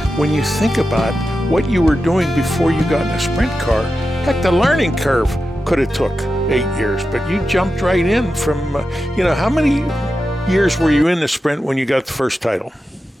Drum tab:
RD |xxxxxx|xxxxxx|xxxxxx|------|
SD |---o--|---o--|---o--|------|
BD |o-----|o----o|o----o|------|

RD |------|------|
SD |------|------|
BD |------|------|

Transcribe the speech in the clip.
When you think about what you were doing before you got in a sprint car, heck, the learning curve could have took eight years, but you jumped right in from, uh, you know, how many years were you in the sprint when you got the first title?